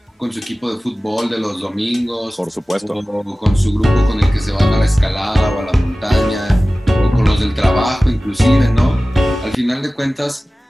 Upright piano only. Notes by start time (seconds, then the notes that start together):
3.84 C#4 F#4 A4 C#5
4.60 C#4 F#4 A4 C#5
5.36 C#4 F#4 A4 C#5
6.12 C#4 F#4 A4 C#5
6.89 C#4 F#4 A4 C#5
7.64 C#4 F#4 A4 C#5
8.40 C#4 F#4 A4 C#5
9.15 C#4 F#4 A4 C#5